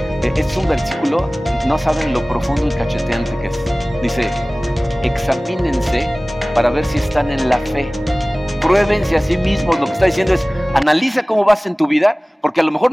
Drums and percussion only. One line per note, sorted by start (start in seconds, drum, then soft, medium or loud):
0.22 kick medium
0.22 cabasa medium
0.36 kick loud
0.36 closed hi-hat medium
0.36 cabasa medium
0.50 closed hi-hat soft
0.50 cabasa soft
0.52 closed hi-hat soft
0.52 cabasa soft
0.55 closed hi-hat soft
0.55 cabasa soft
0.57 cabasa soft
0.59 closed hi-hat soft
0.59 cabasa soft
0.61 kick loud
0.61 closed hi-hat soft
0.61 cabasa soft
0.67 closed hi-hat soft
0.70 closed hi-hat soft
0.74 closed hi-hat soft
0.78 closed hi-hat soft
0.78 cabasa medium
0.91 finger snap loud
0.91 closed hi-hat medium
0.91 cabasa medium
1.05 closed hi-hat soft
1.05 cabasa soft
1.19 kick medium
1.33 cabasa medium
1.46 kick loud
1.46 closed hi-hat medium
1.46 cabasa medium
1.60 closed hi-hat soft
1.60 cabasa soft
1.89 cabasa soft
1.92 cabasa soft
1.96 cabasa medium
1.99 finger snap loud
1.99 closed hi-hat medium
1.99 cabasa medium
2.02 cabasa medium
2.15 closed hi-hat soft
2.15 cabasa soft
2.43 kick medium
2.43 cabasa medium
2.57 kick loud
2.57 closed hi-hat medium
2.57 cabasa medium
2.70 closed hi-hat soft
2.70 cabasa soft
2.98 closed hi-hat soft
2.98 cabasa medium
3.12 finger snap loud
3.12 closed hi-hat medium
3.12 cabasa medium
3.26 closed hi-hat soft
3.26 cabasa soft
3.53 cabasa medium
3.66 kick loud
3.66 closed hi-hat medium
3.66 cabasa medium
3.80 closed hi-hat soft
3.80 cabasa soft
4.08 closed hi-hat soft
4.08 cabasa medium
4.22 finger snap loud
4.22 closed hi-hat medium
4.22 cabasa soft
4.27 cabasa soft
4.31 cabasa soft
4.36 closed hi-hat soft
4.36 cabasa soft
4.63 kick medium
4.63 cabasa medium
4.76 kick loud
4.76 closed hi-hat medium
4.76 cabasa medium
4.84 cabasa soft
4.90 closed hi-hat soft
5.04 kick medium
5.18 closed hi-hat soft
5.18 cabasa medium
5.32 closed hi-hat medium
5.32 cabasa medium
5.45 closed hi-hat soft
5.45 cabasa soft
5.59 kick medium
5.73 cabasa medium
5.82 closed hi-hat medium
5.82 cabasa medium
5.87 kick loud
5.87 cabasa medium
5.92 cabasa soft
6.00 closed hi-hat soft
6.00 cabasa soft
6.28 cabasa medium
6.41 finger snap loud
6.41 closed hi-hat medium
6.41 cabasa medium
6.56 closed hi-hat soft
6.56 cabasa soft
6.84 kick medium
6.84 cabasa medium
6.97 kick loud
6.97 closed hi-hat medium
6.97 cabasa medium
7.11 closed hi-hat soft
7.11 cabasa soft
7.38 closed hi-hat soft
7.38 cabasa medium
7.52 finger snap loud
7.52 closed hi-hat medium
7.52 cabasa medium
7.66 closed hi-hat soft
7.66 cabasa soft
7.94 cabasa medium
8.07 kick loud
8.07 closed hi-hat medium
8.07 cabasa medium
8.21 closed hi-hat soft
8.21 cabasa soft
8.48 cabasa medium
8.62 finger snap loud
8.62 closed hi-hat medium
8.62 cabasa medium
8.76 closed hi-hat soft
8.76 cabasa soft
8.79 cabasa soft
8.81 cabasa soft
8.83 cabasa soft
8.86 cabasa soft
9.03 kick medium
9.03 cabasa medium
9.17 kick loud
9.17 closed hi-hat medium
9.17 cabasa medium
9.31 closed hi-hat soft
9.31 cabasa soft
9.45 kick loud
9.59 closed hi-hat soft
9.59 cabasa medium
9.72 finger snap medium
9.72 closed hi-hat medium
9.72 cabasa medium
9.86 closed hi-hat soft
9.86 cabasa soft
10.00 kick medium
10.14 cabasa medium
10.27 kick loud
10.27 closed hi-hat medium
10.27 cabasa medium
10.41 closed hi-hat soft
10.41 cabasa soft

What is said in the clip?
eh, es un versículo, no saben lo profundo y cacheteante que es. Dice, examínense para ver si están en la fe. Pruébense a sí mismos. Lo que está diciendo es, analiza cómo vas en tu vida, porque a lo mejor